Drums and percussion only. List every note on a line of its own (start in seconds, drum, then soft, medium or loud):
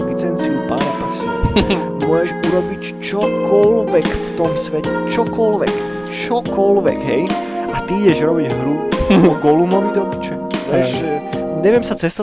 0.38 shaker soft
0.78 snare loud
0.78 closed hi-hat medium
1.18 shaker soft
1.59 kick loud
1.59 closed hi-hat medium
2.01 kick medium
2.01 closed hi-hat soft
2.01 shaker soft
2.43 snare loud
2.43 closed hi-hat medium
2.82 shaker soft
3.21 closed hi-hat medium
3.62 kick medium
3.62 shaker soft
4.02 snare loud
4.02 closed hi-hat medium
4.43 kick medium
4.43 snare soft
4.43 shaker soft
4.84 kick loud
4.84 closed hi-hat medium
5.25 kick medium
5.25 shaker soft
5.67 snare loud
5.67 closed hi-hat medium
6.07 closed hi-hat soft
6.07 shaker soft
6.45 kick medium
6.45 closed hi-hat medium
6.87 kick medium
6.87 shaker soft
7.27 snare loud
7.27 closed hi-hat medium
7.68 shaker soft
8.09 kick loud
8.09 closed hi-hat medium
8.50 kick medium
8.50 closed hi-hat soft
8.50 shaker soft
8.92 snare loud
8.92 closed hi-hat medium
9.31 shaker soft
9.71 closed hi-hat medium
10.11 kick medium
10.11 shaker soft
10.51 snare loud
10.51 closed hi-hat medium
10.92 kick medium
10.92 snare soft
10.92 shaker soft
11.33 kick loud
11.33 closed hi-hat medium
11.73 kick loud
11.73 closed hi-hat soft
11.73 shaker soft